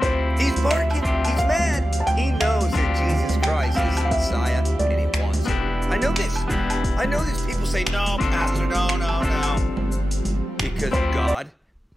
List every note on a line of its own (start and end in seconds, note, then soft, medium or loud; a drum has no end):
0.00 0.50 D2 loud
0.00 5.44 D3 medium
0.00 5.44 F3 medium
0.00 1.00 C4 medium
0.00 5.44 C4 medium
0.00 1.01 E4 medium
0.00 1.02 F4 medium
0.00 8.17 G4 medium
0.00 0.67 C5 medium
0.00 5.44 D5 medium
0.00 kick loud
0.00 open hi-hat soft
0.00 shaker soft
0.05 1.02 G4 loud
0.37 shaker medium
0.56 1.00 D2 medium
0.56 open hi-hat medium
0.56 high conga medium
0.56 shaker soft
0.71 1.41 E5 medium
0.71 finger snap medium
0.71 open hi-hat soft
0.71 shaker soft
0.91 low woodblock medium
1.03 1.52 D2 loud
1.03 2.71 C4 medium
1.03 2.71 D4 medium
1.03 2.72 F4 medium
1.03 kick loud
1.03 shaker medium
1.07 2.73 G4 loud
1.25 open hi-hat medium
1.25 low woodblock medium
1.25 shaker soft
1.38 2.03 F5 loud
1.38 kick loud
1.38 open hi-hat soft
1.38 shaker soft
1.59 2.03 D2 medium
1.59 high conga medium
1.73 kick medium
1.73 low conga medium
1.73 shaker medium
1.93 open hi-hat medium
1.93 shaker soft
2.00 2.07 A5 medium
2.07 2.36 D2 medium
2.07 2.39 G5 loud
2.07 open hi-hat soft
2.07 high conga medium
2.07 shaker soft
2.41 2.70 D2 medium
2.41 3.39 F5 loud
2.41 finger snap medium
2.41 shaker medium
2.61 open hi-hat medium
2.61 high conga medium
2.61 shaker soft
2.73 3.23 D2 loud
2.73 3.73 C4 medium
2.73 3.74 D4 medium
2.73 3.74 F4 medium
2.73 kick loud
2.73 open hi-hat soft
2.73 shaker soft
2.77 3.75 G4 loud
3.09 low conga loud
3.09 shaker medium
3.29 3.73 D2 medium
3.29 open hi-hat medium
3.29 high conga loud
3.29 shaker soft
3.42 3.78 G5 loud
3.42 finger snap medium
3.42 open hi-hat soft
3.42 shaker soft
3.63 low woodblock medium
3.75 4.25 D2 loud
3.75 5.43 C4 medium
3.75 5.44 E4 medium
3.75 5.45 F4 medium
3.75 3.83 F5 medium
3.75 kick loud
3.75 high conga medium
3.75 shaker medium
3.79 5.45 G4 loud
3.97 open hi-hat medium
3.97 low woodblock medium
3.97 shaker medium
4.05 4.11 F5 medium
4.11 4.82 E5 medium
4.11 kick loud
4.11 open hi-hat soft
4.11 shaker soft
4.30 4.75 D2 medium
4.30 high conga medium
4.46 shaker medium
4.65 open hi-hat medium
4.65 shaker soft
4.79 5.08 D2 medium
4.79 5.30 D5 medium
4.79 open hi-hat soft
4.79 high conga medium
4.79 shaker soft
5.13 5.42 D2 loud
5.13 finger snap medium
5.13 shaker medium
5.33 open hi-hat medium
5.33 high conga medium
5.33 low conga medium
5.33 shaker soft
5.45 5.96 E1 loud
5.45 8.18 E3 medium
5.45 6.46 B3 medium
5.45 8.18 B3 medium
5.45 6.46 D4 medium
5.45 8.18 D4 medium
5.45 6.47 E4 medium
5.45 kick loud
5.45 open hi-hat soft
5.45 shaker soft
5.50 6.48 G4 loud
5.82 shaker medium
6.01 6.46 E1 medium
6.01 open hi-hat medium
6.01 high conga medium
6.01 shaker soft
6.16 finger snap medium
6.16 open hi-hat soft
6.16 shaker soft
6.36 low woodblock medium
6.48 6.98 E1 loud
6.48 8.16 B3 medium
6.48 8.17 D4 medium
6.48 8.17 E4 medium
6.48 kick loud
6.48 high conga medium
6.48 shaker medium
6.52 8.18 G4 loud
6.70 open hi-hat medium
6.70 low woodblock medium
6.70 shaker soft
6.84 kick loud
6.84 open hi-hat soft
6.84 shaker soft
7.04 7.48 E1 medium
7.04 high conga medium
7.18 kick medium
7.18 low conga medium
7.18 shaker medium
7.38 open hi-hat medium
7.38 shaker soft
7.52 7.81 E1 medium
7.52 open hi-hat soft
7.52 high conga medium
7.52 shaker soft
7.86 8.15 E1 medium
7.86 finger snap medium
7.86 shaker medium
8.06 open hi-hat medium
8.06 high conga medium
8.06 shaker soft
8.18 8.68 G1 loud
8.18 11.35 F3 medium
8.18 10.90 G3 medium
8.18 9.18 C4 medium
8.18 10.90 C4 medium
8.18 9.19 D4 medium
8.18 9.20 F4 medium
8.18 kick loud
8.18 open hi-hat soft
8.18 shaker soft
8.23 9.21 A4 loud
8.41 low woodblock medium
8.55 low conga medium
8.55 shaker medium
8.75 9.19 G1 medium
8.75 open hi-hat medium
8.75 high conga medium
8.75 shaker soft
8.89 finger snap medium
8.89 open hi-hat soft
8.89 shaker soft
9.09 low woodblock medium
9.20 9.71 G1 loud
9.20 10.89 C4 medium
9.20 10.89 D4 medium
9.20 10.90 F4 medium
9.20 kick loud
9.20 shaker medium
9.25 10.91 A4 loud
9.43 open hi-hat medium
9.43 low woodblock medium
9.43 shaker medium
9.57 kick loud
9.57 open hi-hat soft
9.57 shaker soft
9.77 10.21 G1 medium
9.77 high conga loud
9.92 shaker medium
10.11 open hi-hat medium
10.11 shaker soft
10.25 10.41 G1 medium
10.25 open hi-hat soft
10.25 high conga medium
10.25 shaker soft
10.59 10.88 D1 medium
10.59 finger snap medium
10.59 kick medium
10.59 shaker medium
10.78 open hi-hat medium
10.78 high conga medium
10.78 low conga medium
10.78 shaker soft
10.92 11.35 D2 loud
10.92 11.35 D3 medium
10.92 11.35 C4 medium
10.92 11.35 E4 medium
10.92 11.35 F4 medium
10.92 11.35 G4 loud
10.92 11.28 C5 medium
10.92 11.35 D5 medium
10.92 kick loud
10.92 open hi-hat soft
10.92 shaker soft
10.96 11.35 G4 loud
11.27 11.35 D5 medium
11.27 shaker medium